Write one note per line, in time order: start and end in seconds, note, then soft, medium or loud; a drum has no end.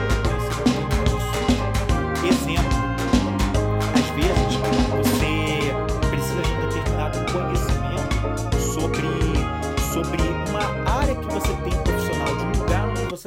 0.00 0.25 G#1 medium
0.00 0.15 C4 medium
0.00 0.21 D#4 medium
0.00 0.15 G4 medium
0.00 0.21 G4 medium
0.00 0.15 G#4 medium
0.00 0.22 A#4 medium
0.00 0.26 A#4 loud
0.00 0.15 C5 medium
0.00 0.23 D#5 medium
0.00 1.86 G5 medium
0.00 3.50 C6 medium
0.10 kick medium
0.10 snare soft
0.10 clap medium
0.10 closed hi-hat medium
0.23 0.60 A#1 medium
0.23 0.88 A#2 medium
0.23 0.64 C4 medium
0.23 0.47 D4 medium
0.23 0.64 D4 medium
0.23 0.48 G4 medium
0.23 0.48 G#4 medium
0.23 1.88 G#4 medium
0.23 0.52 G#4 medium
0.23 0.48 C5 medium
0.23 1.88 D5 medium
0.23 kick loud
0.23 closed hi-hat medium
0.51 0.66 G4 medium
0.51 clap medium
0.51 closed hi-hat medium
0.57 0.83 D4 medium
0.57 0.83 G4 medium
0.57 0.84 G#4 medium
0.57 0.84 A#4 medium
0.65 0.88 C2 medium
0.65 1.06 C4 medium
0.65 1.06 D4 medium
0.65 1.07 G#4 medium
0.65 snare loud
0.65 closed hi-hat medium
0.92 1.05 D2 medium
0.92 kick loud
0.92 clap loud
0.92 closed hi-hat medium
0.99 1.17 D4 medium
0.99 1.17 G4 medium
0.99 1.17 G#4 medium
0.99 1.17 C5 medium
1.06 1.42 A#1 medium
1.06 1.86 C4 medium
1.06 1.85 D4 medium
1.06 1.72 G#4 medium
1.06 kick loud
1.06 closed hi-hat medium
1.33 1.46 D4 medium
1.33 1.46 G4 medium
1.33 1.47 G#4 medium
1.33 1.47 A#4 medium
1.33 clap medium
1.33 closed hi-hat medium
1.41 snare soft
1.48 1.83 G#1 medium
1.48 kick loud
1.48 snare loud
1.48 closed hi-hat medium
1.60 1.80 D4 medium
1.60 1.80 G4 medium
1.60 1.80 G#4 medium
1.60 1.80 C5 loud
1.74 kick medium
1.74 clap medium
1.74 closed hi-hat medium
1.89 2.25 D#2 loud
1.89 2.54 D#3 medium
1.89 2.69 A#3 medium
1.89 2.13 C#4 medium
1.89 3.53 C#4 medium
1.89 2.69 C#4 medium
1.89 2.13 F4 medium
1.89 2.13 G4 medium
1.89 3.53 G4 medium
1.89 2.29 G4 medium
1.89 2.13 C5 medium
1.89 3.53 F5 medium
1.89 kick loud
1.89 closed hi-hat medium
2.16 clap loud
2.16 closed hi-hat medium
2.22 2.48 C#4 medium
2.22 2.49 F4 medium
2.22 2.49 G4 medium
2.22 2.49 C#5 medium
2.31 2.54 C#2 medium
2.31 snare loud
2.31 closed hi-hat medium
2.57 2.70 C2 loud
2.57 3.37 F4 medium
2.57 3.13 G4 medium
2.57 3.10 C5 medium
2.57 kick loud
2.57 clap medium
2.57 closed hi-hat medium
2.63 2.81 C#4 medium
2.63 2.82 F4 medium
2.63 2.82 G4 medium
2.63 2.82 C5 medium
2.71 3.07 A#1 medium
2.71 kick loud
2.71 closed hi-hat medium
2.98 3.11 C#4 medium
2.98 3.11 F4 medium
2.98 3.12 G4 medium
2.98 3.12 A#4 medium
2.98 clap medium
2.98 closed hi-hat medium
3.06 snare soft
3.13 3.48 G2 medium
3.13 3.53 C#4 medium
3.13 3.52 G4 medium
3.13 3.56 A#4 medium
3.13 kick medium
3.13 snare loud
3.13 closed hi-hat medium
3.26 3.45 C#4 medium
3.26 3.45 F4 medium
3.26 3.46 G4 medium
3.26 3.46 C5 medium
3.39 kick medium
3.39 snare soft
3.39 clap medium
3.39 closed hi-hat medium
3.54 3.90 G#1 loud
3.54 4.19 G#2 medium
3.54 4.75 C4 medium
3.54 3.78 D#4 medium
3.54 4.75 D#4 medium
3.54 3.78 G4 medium
3.54 3.78 G#4 medium
3.54 5.18 G#4 medium
3.54 4.76 G#4 medium
3.54 3.79 C5 medium
3.54 5.18 D#5 medium
3.54 5.18 G5 medium
3.54 5.18 C6 medium
3.54 kick loud
3.54 closed hi-hat medium
3.81 clap loud
3.81 closed hi-hat medium
3.88 4.14 D#4 medium
3.88 4.14 G4 medium
3.88 4.14 G#4 medium
3.88 4.14 A#4 medium
3.95 4.31 D#2 medium
3.95 snare loud
3.95 closed hi-hat medium
4.22 4.36 F5 medium
4.22 kick medium
4.22 clap medium
4.22 closed hi-hat medium
4.29 4.47 D#4 medium
4.29 4.47 G4 medium
4.29 4.47 G#4 medium
4.29 4.47 C5 medium
4.36 4.80 C2 medium
4.36 4.62 G5 medium
4.36 kick loud
4.36 snare medium
4.50 snare medium
4.63 4.76 D#4 medium
4.63 4.77 G4 medium
4.63 4.77 G#4 medium
4.63 4.77 C5 medium
4.63 4.77 G5 medium
4.63 clap medium
4.71 snare medium
4.78 5.14 G1 loud
4.78 5.03 G#5 medium
4.78 kick medium
4.78 snare medium
4.91 5.11 D#4 medium
4.91 5.11 G4 medium
4.91 5.11 G#4 medium
4.91 5.11 C5 loud
5.05 5.19 A#5 medium
5.05 snare loud
5.05 clap medium
5.13 snare medium
5.19 5.43 G#1 medium
5.19 5.84 G#2 medium
5.19 6.00 C4 medium
5.19 5.35 D#4 medium
5.19 6.00 D#4 medium
5.19 5.36 G4 medium
5.19 6.02 G#4 medium
5.19 5.36 G#4 medium
5.19 5.85 G#4 medium
5.19 5.36 C5 medium
5.19 6.02 D#5 medium
5.19 6.02 G5 medium
5.19 6.84 C6 medium
5.19 kick medium
5.19 closed hi-hat medium
5.46 5.60 C2 medium
5.46 5.59 D#4 medium
5.46 5.60 G4 medium
5.46 5.60 G#4 medium
5.46 5.60 C5 medium
5.46 closed hi-hat medium
5.61 5.97 A#1 medium
5.61 cross-stick loud
5.61 closed hi-hat medium
5.75 5.90 D#4 medium
5.75 5.90 G4 medium
5.75 5.90 G#4 medium
5.75 5.90 A#4 medium
5.89 6.03 G4 medium
5.89 kick medium
5.89 closed hi-hat medium
5.95 6.03 D#4 medium
5.95 6.03 G4 medium
5.95 6.03 G#4 medium
5.95 6.04 D#5 medium
6.02 6.38 C2 medium
6.02 6.68 C3 medium
6.02 6.83 E4 medium
6.02 6.83 G4 medium
6.02 6.86 A#4 loud
6.02 6.85 A#4 medium
6.02 6.85 E5 medium
6.02 7.68 G5 medium
6.02 kick loud
6.02 closed hi-hat medium
6.30 6.43 C4 medium
6.30 6.43 E4 medium
6.30 6.43 G#4 medium
6.30 6.43 A#4 medium
6.30 closed hi-hat medium
6.37 cross-stick soft
6.44 6.80 G1 medium
6.44 kick medium
6.44 cross-stick loud
6.44 closed hi-hat medium
6.57 6.77 C4 medium
6.57 6.77 E4 medium
6.57 6.77 G#4 medium
6.57 6.77 A#4 medium
6.71 cross-stick soft
6.71 closed hi-hat medium
6.85 7.09 G#1 medium
6.85 7.51 G#2 medium
6.85 7.01 C4 medium
6.85 7.28 C4 medium
6.85 7.02 D#4 medium
6.85 7.28 D#4 medium
6.85 7.02 F4 medium
6.85 7.27 G#4 medium
6.85 7.02 G#4 medium
6.85 7.69 C5 medium
6.85 10.16 F5 medium
6.85 8.51 D#6 medium
6.85 kick medium
6.85 closed hi-hat medium
7.12 7.26 A#1 medium
7.12 7.25 C4 medium
7.12 7.26 D#4 medium
7.12 7.26 F4 medium
7.12 7.26 G#4 medium
7.12 closed hi-hat medium
7.28 7.63 C2 medium
7.28 7.67 C4 medium
7.28 7.67 D#4 medium
7.28 7.69 G4 medium
7.28 cross-stick loud
7.28 closed hi-hat medium
7.41 7.56 C4 medium
7.41 7.56 D#4 medium
7.41 7.56 F4 medium
7.41 7.56 A#4 medium
7.55 kick medium
7.55 closed hi-hat medium
7.62 7.69 C4 medium
7.62 7.69 D#4 medium
7.62 7.69 F4 medium
7.62 7.70 G#4 medium
7.69 8.05 F1 medium
7.69 8.49 G#3 medium
7.69 8.49 A3 medium
7.69 8.38 F4 medium
7.69 8.52 C#5 medium
7.69 8.52 A5 medium
7.69 kick loud
7.69 closed hi-hat medium
7.95 8.09 C#4 medium
7.95 8.09 D#4 medium
7.95 8.09 F4 medium
7.95 8.09 A4 medium
7.95 closed hi-hat medium
8.04 cross-stick soft
8.11 8.34 G#1 medium
8.11 kick medium
8.11 cross-stick loud
8.11 closed hi-hat medium
8.23 8.43 C#4 medium
8.23 8.43 D#4 medium
8.23 8.43 F4 medium
8.23 8.43 A4 medium
8.37 8.51 A1 medium
8.37 closed hi-hat medium
8.52 8.75 A#1 medium
8.52 9.17 A#2 medium
8.52 8.68 A#3 medium
8.52 8.68 C#4 medium
8.52 8.68 F4 medium
8.52 8.69 G#4 loud
8.52 9.35 A#4 medium
8.52 9.35 C#6 medium
8.52 kick loud
8.52 closed hi-hat medium
8.78 8.92 G#1 medium
8.78 8.92 A#3 medium
8.78 8.92 C#4 medium
8.78 8.92 F4 medium
8.78 8.92 G#4 medium
8.78 closed hi-hat medium
8.94 9.17 C2 medium
8.94 9.33 C#4 medium
8.94 9.34 G4 medium
8.94 cross-stick loud
8.94 closed hi-hat medium
9.07 9.22 A#3 medium
9.07 9.22 C#4 medium
9.07 9.22 F4 medium
9.07 9.23 G#4 medium
9.21 9.33 A#1 medium
9.21 kick medium
9.21 closed hi-hat medium
9.27 9.35 A#3 medium
9.27 9.35 C#4 medium
9.27 9.36 F4 medium
9.27 9.36 G#4 medium
9.35 9.71 D#2 medium
9.35 10.00 D#3 medium
9.35 10.16 C#4 medium
9.35 10.16 F4 medium
9.35 10.01 G#4 loud
9.35 10.18 C#5 medium
9.35 11.01 D#6 medium
9.35 kick loud
9.35 closed hi-hat medium
9.61 9.75 C#4 medium
9.61 9.75 D#4 medium
9.61 9.75 F4 medium
9.61 9.75 G#4 medium
9.61 closed hi-hat medium
9.70 cross-stick soft
9.77 10.13 C#2 medium
9.77 kick medium
9.77 cross-stick loud
9.77 closed hi-hat medium
9.90 10.10 C#4 medium
9.90 10.10 D#4 medium
9.90 10.10 F4 medium
9.90 10.10 G#4 medium
10.04 10.19 C5 medium
10.04 cross-stick soft
10.04 closed hi-hat medium
10.19 10.42 D#2 medium
10.19 10.84 D#3 medium
10.19 10.35 C4 medium
10.19 10.35 D#4 medium
10.19 10.60 D#4 medium
10.19 10.35 G#4 medium
10.19 10.44 A#4 medium
10.19 11.02 C5 medium
10.19 10.35 C5 medium
10.19 11.02 D#5 medium
10.19 kick medium
10.19 closed hi-hat medium
10.45 10.59 C#2 medium
10.45 10.58 C4 medium
10.45 10.59 D#4 medium
10.45 10.60 G#4 medium
10.45 10.59 G#4 medium
10.45 10.59 A#4 medium
10.45 closed hi-hat medium
10.60 10.97 C2 medium
10.60 11.00 D#4 medium
10.60 11.00 G#4 medium
10.60 11.00 C5 medium
10.60 cross-stick loud
10.60 closed hi-hat medium
10.74 10.89 C4 medium
10.74 10.89 D#4 medium
10.74 10.89 G#4 medium
10.74 10.90 A#4 medium
10.88 kick medium
10.88 closed hi-hat medium
10.95 11.02 C4 medium
10.95 11.02 D#4 medium
10.95 11.03 G#4 medium
10.95 11.03 C5 medium
11.02 11.38 D#2 medium
11.02 11.67 D#3 medium
11.02 11.85 A#4 medium
11.02 12.68 D#5 medium
11.02 11.85 G5 medium
11.02 11.85 C#6 medium
11.02 kick loud
11.02 closed hi-hat medium
11.28 11.42 C#4 medium
11.28 11.42 D#4 medium
11.28 11.42 G4 medium
11.28 11.42 A#4 medium
11.28 11.43 A#5 medium
11.28 closed hi-hat medium
11.44 11.80 C#2 medium
11.44 11.70 F4 soft
11.44 11.70 A#4 medium
11.44 11.69 G5 medium
11.44 kick medium
11.44 cross-stick loud
11.44 closed hi-hat medium
11.71 12.11 G4 medium
11.71 12.10 C#5 medium
11.71 11.85 D#5 medium
11.71 kick medium
11.71 closed hi-hat medium
11.85 12.09 F2 medium
11.85 12.01 C4 medium
11.85 12.01 D#4 medium
11.85 12.65 D#4 medium
11.85 12.02 F4 medium
11.85 12.68 G#4 medium
11.85 12.02 G#4 medium
11.85 12.52 A#4 loud
11.85 12.67 F5 medium
11.85 13.12 C6 medium
11.85 kick medium
11.85 closed hi-hat medium
12.12 12.25 D#2 medium
12.12 12.25 C4 medium
12.12 12.25 D#4 medium
12.12 12.25 F4 medium
12.12 12.26 G#4 medium
12.12 closed hi-hat medium
12.26 12.63 A#1 medium
12.26 cross-stick loud
12.26 closed hi-hat medium
12.40 12.55 C4 medium
12.40 12.55 D#4 medium
12.40 12.55 F4 medium
12.40 12.55 G4 medium
12.54 12.70 G#4 medium
12.54 kick medium
12.54 closed hi-hat medium
12.60 12.68 C4 medium
12.60 12.68 D#4 medium
12.60 12.68 F4 medium
12.60 12.69 G#4 medium
12.68 13.04 G#1 medium
12.68 13.12 G#2 medium
12.68 13.12 D#4 medium
12.68 13.12 F#4 medium
12.68 13.12 A#4 medium
12.68 13.12 A#4 loud
12.68 13.12 F5 medium
12.68 13.12 F#5 medium
12.68 kick loud
12.68 closed hi-hat medium
12.94 13.08 C4 medium
12.94 13.08 F4 medium
12.94 13.08 F#4 medium
12.94 13.09 A#4 medium
12.94 closed hi-hat medium
13.03 cross-stick soft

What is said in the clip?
para conhecer um determinado assunto? Exemplo: às vezes você precisa de um determinado conhecimento sobre, sobre uma área que você tem profissional, de um lugar onde você